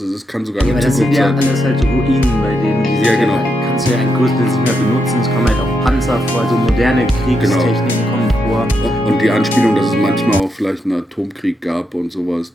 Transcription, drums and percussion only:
0.60 kick medium
0.60 closed hi-hat medium
1.41 closed hi-hat medium
1.82 kick medium
2.23 kick medium
2.23 closed hi-hat medium
3.04 closed hi-hat medium
3.86 closed hi-hat medium
4.66 closed hi-hat medium
5.47 kick medium
5.47 closed hi-hat medium
5.87 kick medium
6.28 closed hi-hat medium
6.69 kick medium
7.09 kick medium
7.09 closed hi-hat medium
7.89 closed hi-hat medium
8.30 kick medium
8.70 kick medium
8.70 closed hi-hat medium
9.51 closed hi-hat medium
10.32 closed hi-hat medium

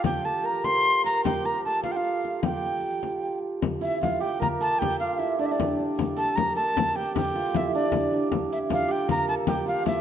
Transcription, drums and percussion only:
0.04 frame drum medium
0.64 frame drum medium
1.06 frame drum soft
1.25 frame drum medium
1.84 frame drum medium
2.24 frame drum soft
2.43 frame drum medium
3.03 frame drum medium
3.62 frame drum medium
4.03 frame drum medium
4.23 frame drum soft
4.42 frame drum medium
4.82 frame drum medium
5.40 frame drum soft
5.60 frame drum medium
5.99 frame drum medium
6.37 frame drum medium
6.58 frame drum soft
6.77 frame drum medium
7.16 frame drum medium
7.54 frame drum medium
7.74 frame drum soft
7.92 frame drum medium
8.12 frame drum soft
8.32 frame drum medium
8.70 frame drum medium
8.89 frame drum soft
9.09 frame drum medium
9.47 frame drum medium
9.86 frame drum medium

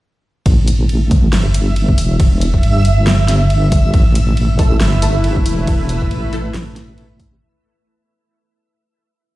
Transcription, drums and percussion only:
0.46 kick loud
0.46 ride medium
0.68 closed hi-hat medium
0.89 ride soft
1.11 kick loud
1.11 open hi-hat medium
1.33 snare loud
1.33 ride medium
1.54 closed hi-hat medium
1.76 ride soft
1.89 kick medium
1.98 open hi-hat medium
2.20 kick loud
2.20 ride medium
2.41 closed hi-hat medium
2.54 kick medium
2.63 ride soft
2.85 open hi-hat medium
3.07 snare loud
3.07 ride medium
3.28 snare medium
3.28 closed hi-hat medium
3.50 ride soft
3.72 kick loud
3.72 open hi-hat medium
3.94 kick loud
3.94 ride medium
4.15 closed hi-hat medium
4.37 ride soft
4.59 kick loud
4.59 open hi-hat medium
4.80 snare loud
4.80 ride medium
5.02 closed hi-hat medium
5.24 ride soft
5.37 kick medium
5.46 open hi-hat medium
5.67 kick loud
5.67 ride medium
5.89 closed hi-hat medium
6.02 kick medium
6.11 ride soft
6.33 open hi-hat medium
6.54 snare loud
6.54 ride medium
6.76 snare medium
6.76 closed hi-hat medium
6.98 ride soft
7.20 kick loud
7.20 open hi-hat medium

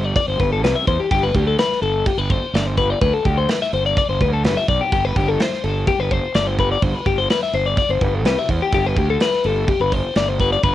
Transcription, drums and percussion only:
0.16 kick loud
0.16 crash medium
0.40 kick medium
0.40 crash medium
0.64 snare loud
0.64 crash medium
0.87 kick medium
0.87 crash medium
1.11 kick loud
1.11 crash medium
1.35 kick medium
1.35 crash medium
1.58 snare loud
1.58 crash medium
1.72 snare soft
1.83 crash medium
2.06 kick loud
2.06 crash medium
2.30 kick medium
2.30 crash medium
2.55 snare loud
2.55 crash medium
2.78 kick medium
2.78 crash medium
3.02 kick loud
3.02 crash medium
3.25 kick medium
3.25 crash medium
3.49 snare loud
3.49 crash medium
3.62 snare soft
3.73 crash medium
3.97 kick loud
3.97 crash medium
4.21 kick medium
4.21 crash medium
4.44 snare loud
4.44 crash medium
4.68 kick medium
4.68 crash medium
4.92 kick loud
4.92 crash medium
5.16 kick loud
5.16 crash medium
5.40 snare loud
5.40 crash medium
5.53 snare soft
5.64 crash medium
5.87 kick loud
5.87 crash medium
6.11 kick medium
6.11 crash medium
6.34 snare loud
6.34 crash medium
6.58 kick medium
6.58 crash medium
6.82 kick loud
6.82 crash medium
7.06 kick loud
7.06 crash medium
7.30 snare loud
7.30 crash medium
7.43 snare soft
7.53 crash medium
7.77 kick loud
7.77 crash medium
8.01 kick medium
8.01 crash medium
8.25 snare loud
8.25 crash medium
8.49 kick medium
8.49 crash medium
8.72 kick loud
8.72 crash medium
8.96 kick medium
8.96 crash medium
9.20 snare loud
9.20 crash medium
9.33 snare soft
9.44 crash medium
9.68 kick loud
9.68 crash medium
9.92 kick medium
9.92 crash medium
10.15 snare medium
10.15 crash medium
10.40 kick medium
10.40 crash medium
10.63 kick loud
10.63 crash medium

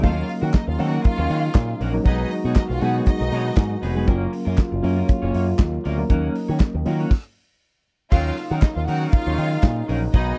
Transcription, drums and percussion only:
0.04 kick loud
0.04 closed hi-hat medium
0.29 open hi-hat medium
0.54 kick loud
0.54 snare medium
0.54 clap medium
0.54 closed hi-hat medium
0.80 open hi-hat medium
1.04 kick loud
1.04 closed hi-hat medium
1.30 open hi-hat medium
1.55 kick loud
1.55 snare loud
1.55 clap medium
1.55 closed hi-hat medium
1.81 open hi-hat medium
2.06 kick loud
2.06 closed hi-hat medium
2.31 open hi-hat medium
2.55 kick loud
2.55 snare medium
2.55 clap medium
2.55 closed hi-hat medium
2.81 open hi-hat medium
3.06 kick loud
3.06 closed hi-hat medium
3.32 open hi-hat medium
3.56 kick loud
3.56 snare loud
3.56 clap medium
3.56 closed hi-hat medium
3.83 open hi-hat medium
4.08 kick loud
4.08 closed hi-hat medium
4.33 open hi-hat medium
4.58 kick loud
4.58 snare medium
4.58 clap medium
4.58 closed hi-hat medium
4.84 open hi-hat medium
5.08 kick loud
5.08 closed hi-hat medium
5.34 open hi-hat medium
5.59 kick loud
5.59 snare loud
5.59 clap loud
5.59 closed hi-hat medium
5.85 open hi-hat medium
6.10 kick loud
6.10 closed hi-hat medium
6.35 open hi-hat medium
6.60 kick loud
6.60 snare loud
6.60 clap medium
6.60 closed hi-hat medium
6.86 open hi-hat medium
7.11 kick loud
7.11 crash medium
8.12 kick loud
8.12 crash loud
8.37 open hi-hat medium
8.62 kick loud
8.62 snare medium
8.62 clap medium
8.62 closed hi-hat medium
8.88 open hi-hat medium
9.12 kick loud
9.12 closed hi-hat medium
9.38 open hi-hat medium
9.63 kick loud
9.63 snare loud
9.63 clap medium
9.63 closed hi-hat medium
9.89 open hi-hat medium
10.14 kick loud
10.14 closed hi-hat medium

